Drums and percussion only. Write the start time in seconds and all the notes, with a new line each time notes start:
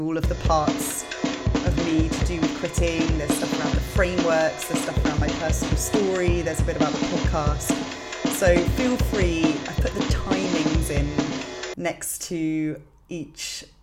0.24 kick, ride
0.45 kick, ride
0.67 snare, ride
0.80 snare
0.90 ride
1.11 ride
1.24 snare
1.33 ride
1.47 kick
1.55 snare, ride
1.67 kick
1.77 snare, ride
1.89 ride
1.99 kick, ride
2.11 snare
2.21 kick, ride
2.43 snare, ride
2.65 ride
2.78 kick
2.87 ride
2.99 snare
3.08 kick, ride
3.29 snare, open hi-hat
3.43 snare
3.52 snare, ride
3.64 snare
3.74 kick, ride
3.96 kick, ride
4.18 snare, ride
4.30 snare
4.40 ride
4.62 ride
4.74 snare
4.83 ride
4.97 kick
5.05 snare, ride
5.18 kick
5.27 snare, ride
5.40 ride
5.50 kick, ride
5.62 snare
5.72 kick, ride
5.93 snare, ride
6.15 ride
6.28 kick
6.59 kick, ride
6.80 snare, open hi-hat
6.94 snare
7.02 snare, ride
7.15 snare
7.24 kick, ride
7.47 kick, ride
7.69 snare, ride
7.81 snare
7.91 ride
8.12 ride
8.25 snare
8.34 ride
8.47 kick
8.56 snare, ride
8.68 kick
8.78 snare, ride
8.91 ride
8.99 kick, ride
9.13 snare
9.21 kick, ride
9.43 snare, ride
9.65 ride
9.78 kick
9.87 ride
10.00 snare
10.09 kick, ride
10.31 snare, open hi-hat
10.44 snare
10.53 snare, ride
10.66 snare
10.74 kick, ride
10.97 kick, ride
11.18 snare, ride
11.31 snare
11.41 ride
11.63 ride